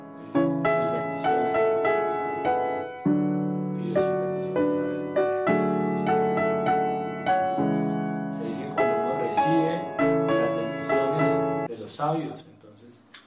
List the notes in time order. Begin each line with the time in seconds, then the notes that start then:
Already playing: E4 C#5
0.34 C#3 E3 C#4 E4 C#5
0.65 G#4 E5
1.24 A4 F#5
1.54 A4 E5
1.85 G#4 E5
2.45 B4 F#5
3.05 D3 F#3 D4
3.96 F#4 D5
4.56 D4 B4
5.16 F#4 D5
5.47 D3 F#3 A3 G#4 E5
6.07 A4 F#5
6.37 A4 E5
6.66 A4 F#5
7.26 C#5 F#5
7.57 C#3 E3 G#3
8.78 G#4 E5
9.37 C#5 G#5
9.99 C#3 E3 C#4 A4 E5
10.28 E4 C#5
10.89 G#4 E5
11.19 C#3 E3 C#4 A4 E5